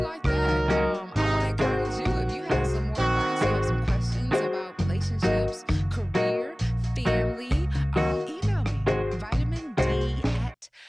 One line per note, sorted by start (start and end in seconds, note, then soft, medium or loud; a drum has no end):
0.24 0.85 C#2 loud
0.24 0.90 F#3 loud
0.24 0.90 D#4 loud
0.24 0.90 A#4 loud
0.24 kick loud
0.24 cross-stick loud
0.24 closed hi-hat medium
0.48 0.65 D#3 medium
0.48 closed hi-hat medium
0.68 0.83 D#3 medium
0.68 0.88 F#3 medium
0.68 0.83 A#3 medium
0.68 0.83 C#4 medium
0.68 0.92 F#4 medium
0.68 0.84 F#4 medium
0.68 0.93 A#4 medium
0.68 0.93 D#5 loud
0.68 closed hi-hat medium
0.94 closed hi-hat soft
1.15 1.95 G#1 loud
1.15 1.34 G#2 medium
1.15 1.52 C3 loud
1.15 1.52 G#3 loud
1.15 1.51 D#4 loud
1.15 closed hi-hat medium
1.40 closed hi-hat medium
1.59 1.79 C3 medium
1.59 1.73 D#3 medium
1.59 2.48 D#3 medium
1.59 1.74 G#3 medium
1.59 1.74 C4 medium
1.59 2.48 C4 medium
1.59 1.83 F#4 medium
1.59 1.74 F#4 medium
1.59 2.48 F#4 medium
1.59 1.83 G#4 medium
1.59 1.84 C5 loud
1.59 closed hi-hat medium
1.85 closed hi-hat soft
2.05 2.27 A#1 medium
2.05 2.24 A#2 medium
2.05 kick loud
2.05 cross-stick loud
2.05 closed hi-hat loud
2.29 closed hi-hat medium
2.50 2.92 C2 loud
2.50 2.70 G#2 medium
2.50 2.64 D#3 medium
2.50 2.65 G#3 medium
2.50 2.65 C4 medium
2.50 2.74 F#4 medium
2.50 2.65 F#4 loud
2.50 2.74 G#4 medium
2.50 2.74 C5 loud
2.50 closed hi-hat medium
2.74 closed hi-hat soft
2.95 3.18 A#1 loud
2.95 3.84 D#3 loud
2.95 3.84 C4 loud
2.95 3.84 F#4 loud
2.95 closed hi-hat medium
3.20 closed hi-hat medium
3.41 3.64 G#1 medium
3.41 3.55 D#3 medium
3.41 3.55 G#3 loud
3.41 3.56 C4 loud
3.41 3.65 F#4 medium
3.41 3.56 F#4 loud
3.41 3.65 G#4 medium
3.41 3.65 C5 loud
3.41 closed hi-hat medium
3.68 3.86 A#1 medium
3.88 4.28 A#1 loud
3.88 kick loud
3.88 cross-stick loud
3.88 closed hi-hat medium
4.12 closed hi-hat medium
4.31 4.46 D#3 loud
4.31 4.46 G#3 medium
4.31 4.46 C4 medium
4.31 4.55 F#4 medium
4.31 4.47 F#4 loud
4.31 4.56 G#4 medium
4.31 4.56 C5 loud
4.31 cross-stick medium
4.31 closed hi-hat medium
4.79 5.19 F#1 loud
4.79 4.96 F#3 medium
4.79 closed hi-hat medium
5.03 closed hi-hat medium
5.23 5.45 G#1 medium
5.23 5.37 F#3 medium
5.23 5.42 F#3 medium
5.23 5.37 A#3 medium
5.23 5.37 D#4 loud
5.23 5.47 F#4 loud
5.23 5.38 F#4 loud
5.23 5.47 A#4 medium
5.23 5.47 D#5 loud
5.23 closed hi-hat medium
5.48 closed hi-hat soft
5.69 6.09 F#1 loud
5.69 5.87 D#3 medium
5.69 kick loud
5.69 cross-stick loud
5.69 closed hi-hat loud
5.93 closed hi-hat medium
6.15 6.33 A#2 medium
6.15 6.28 F#3 medium
6.15 6.29 A#3 medium
6.15 6.29 D#4 medium
6.15 6.37 F#4 medium
6.15 6.29 F#4 loud
6.15 6.38 A#4 medium
6.15 6.38 D#5 loud
6.15 closed hi-hat medium
6.59 7.00 A#1 loud
6.59 closed hi-hat medium
6.84 closed hi-hat medium
7.05 7.27 A#1 loud
7.05 7.19 F#3 medium
7.05 7.19 A#3 loud
7.05 7.20 D#4 medium
7.05 7.28 F#4 medium
7.05 7.20 F#4 medium
7.05 7.28 A#4 medium
7.05 7.29 D#5 medium
7.05 closed hi-hat medium
7.51 8.12 C#2 medium
7.51 kick loud
7.51 cross-stick loud
7.51 closed hi-hat medium
7.75 7.91 C#3 medium
7.75 closed hi-hat medium
7.96 8.15 D#3 medium
7.96 8.10 F#3 loud
7.96 8.10 A#3 medium
7.96 8.10 D#4 loud
7.96 8.18 F#4 medium
7.96 8.11 F#4 loud
7.96 8.19 A#4 medium
7.96 8.19 D#5 loud
7.96 open hi-hat medium
8.21 closed hi-hat soft
8.42 9.22 G#1 loud
8.42 8.60 G#2 medium
8.42 closed hi-hat medium
8.66 cross-stick medium
8.66 closed hi-hat medium
8.86 9.06 C3 medium
8.86 9.00 D#3 medium
8.86 9.01 G#3 medium
8.86 9.01 C4 medium
8.86 9.09 F#4 loud
8.86 9.01 F#4 medium
8.86 9.10 G#4 medium
8.86 9.10 C5 loud
8.86 closed hi-hat medium
9.11 closed hi-hat soft
9.32 9.54 A#1 medium
9.32 9.51 C3 medium
9.32 kick loud
9.32 cross-stick loud
9.32 closed hi-hat medium
9.56 closed hi-hat medium
9.77 10.18 C2 loud
9.77 9.96 G#2 medium
9.77 9.91 D#3 medium
9.77 9.92 G#3 medium
9.77 9.92 C4 loud
9.77 10.00 F#4 medium
9.77 9.92 F#4 medium
9.77 10.00 G#4 medium
9.77 10.01 C5 loud
9.77 closed hi-hat medium
10.01 closed hi-hat soft
10.24 10.45 A#1 loud
10.24 snare medium